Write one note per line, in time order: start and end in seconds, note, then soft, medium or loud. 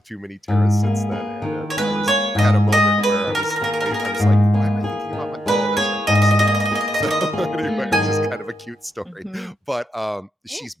0.48 1.10 G#2 medium
0.82 1.10 A#3 soft
0.82 1.10 B3 soft
0.82 1.11 G#4 soft
1.11 1.63 A#3 soft
1.11 1.63 B3 soft
1.11 1.64 G#4 soft
1.42 2.04 D#3 medium
1.70 1.77 C#5 medium
1.77 2.24 G#3 soft
1.77 2.05 B3 soft
1.77 2.06 G#4 soft
1.77 2.07 B4 medium
2.06 2.57 A#3 soft
2.06 2.57 B3 soft
2.06 2.57 G#4 soft
2.06 2.34 C#5 medium
2.35 2.96 G#2 medium
2.35 2.47 D#5 medium
2.68 3.15 G#3 soft
2.68 2.97 B3 soft
2.68 2.97 G#4 soft
2.73 2.98 D#5 medium
2.98 3.49 B3 soft
2.98 3.49 G#4 soft
3.03 3.29 B4 medium
3.27 3.88 D#3 medium
3.35 3.39 A#4 medium
3.43 3.47 A#4 soft
3.50 3.55 A#4 soft
3.56 3.61 A#4 soft
3.61 3.88 A#3 soft
3.61 3.89 B3 soft
3.61 3.90 G#4 soft
3.61 3.68 A#4 soft
3.74 3.77 A#4 soft
3.81 3.84 A#4 soft
3.86 4.40 A#3 soft
3.86 3.90 A#4 soft
3.91 4.41 B3 soft
3.91 4.42 G#4 soft
3.91 3.98 A#4 soft
4.00 4.04 A#4 soft
4.05 4.10 A#4 soft
4.15 4.18 A#4 soft
4.20 4.81 G#2 medium
4.54 4.81 A#3 soft
4.54 4.82 B3 soft
4.54 4.83 G#4 soft
4.83 5.33 A#3 soft
4.83 5.33 B3 soft
4.83 5.34 G#4 soft
5.13 5.74 D#3 medium
5.46 5.94 G#3 soft
5.46 5.76 B3 soft
5.46 5.76 G#4 soft
5.46 5.76 B4 medium
5.76 6.27 A#3 soft
5.76 6.27 B3 soft
5.76 6.28 G#4 soft
5.76 6.04 C#5 medium
6.07 6.68 G#2 medium
6.07 6.14 D#5 medium
6.15 6.21 D#5 medium
6.22 6.29 D#5 medium
6.31 6.38 D#5 medium
6.39 6.70 A#3 soft
6.39 6.70 B3 soft
6.39 6.70 G#4 soft
6.39 6.45 D#5 medium
6.47 6.53 D#5 medium
6.54 6.59 D#5 medium
6.60 6.64 D#5 soft
6.66 6.72 D#5 soft
6.71 7.21 A#3 soft
6.71 7.21 B3 soft
6.71 7.21 G#4 soft
6.75 6.80 D#5 medium
6.81 6.87 D#5 soft
6.88 6.93 D#5 soft
6.94 7.01 D#5 medium
7.00 7.61 D#3 medium
7.00 7.09 D#5 soft
7.11 7.18 D#5 medium
7.21 7.27 D#5 medium
7.33 7.61 A#3 soft
7.33 7.62 B3 soft
7.33 7.61 G#4 soft
7.63 7.87 A#3 soft
7.63 7.87 B3 soft
7.63 7.86 G#4 soft
7.91 8.23 G#2 medium
7.91 8.23 D#3 soft
7.91 8.23 B3 medium
7.91 8.24 G#4 medium
7.91 8.24 A#4 medium
7.91 8.24 D#5 medium
7.91 8.24 G#5 medium